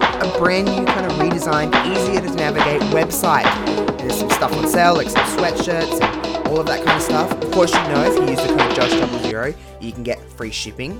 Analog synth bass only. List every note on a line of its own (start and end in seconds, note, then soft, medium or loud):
0.24 0.41 B1 loud
0.67 0.83 B1 medium
1.10 1.26 B1 loud
1.52 1.69 B1 medium
1.95 2.12 B1 medium
2.38 2.55 G#1 loud
2.81 2.98 G#1 loud
3.24 3.41 G#1 medium
3.67 3.83 G#1 medium
4.10 4.26 G#1 medium
4.52 4.69 G#1 loud
4.95 5.12 G#1 medium
5.38 5.55 G#1 loud
5.81 5.98 E1 medium
6.24 6.41 E1 loud
6.67 6.83 E1 medium
7.10 7.26 E1 loud
7.52 7.69 E1 medium
7.95 8.12 E1 loud
9.24 9.31 B1 medium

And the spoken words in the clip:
a brand new kind of redesigned, easier to navigate website. And there's some stuff on sale, like some sweatshirts and all of that kind of stuff. Of course, you know if you use the code Josh00, you can get free shipping.